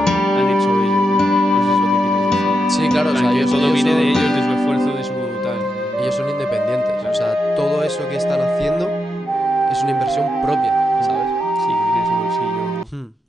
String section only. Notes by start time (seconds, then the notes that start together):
Already playing: D5
0.05 B3 G4
4.74 G3 D#4 C5
7.02 F3 G#4
9.26 D#3 C4 G4
11.39 F3 D#4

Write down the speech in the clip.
han hecho ellos, ¿no? No sé si es lo que quieres decir. Sí, claro, o sea, ellos- todo ellos viene de ellos, de su esfuerzo, de su tal. de su- Ellos son independientes. Claro. O sea, todo eso que están haciendo es una inversión propia, ¿sabes? Sí, que viene de su bolsillo, Hmm.